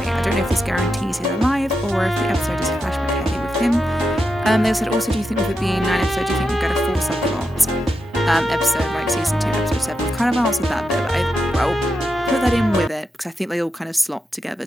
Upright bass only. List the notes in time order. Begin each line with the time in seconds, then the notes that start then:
0.05 F1
0.51 G1
0.78 G#1
0.97 A#1
1.43 C#2
1.70 G1
1.90 G#1
2.35 C2
2.62 D#2
2.81 C#2
3.27 A#1
3.73 F1
4.19 G1
4.46 G#1
4.64 A#1
5.11 C#2
5.38 G1
5.56 G#1
6.03 A#1
6.30 C2
6.49 C#2
6.95 C2
7.22 G1
7.41 F1
7.88 G1
8.15 G#1
8.34 A#1
8.80 C#2
9.07 G1
9.26 G#1
9.72 A#1
9.99 C2
10.18 C#2
10.64 D#2
10.91 G1
11.10 F1
11.55 C2
12.01 A#1
12.47 G#1
12.73 G1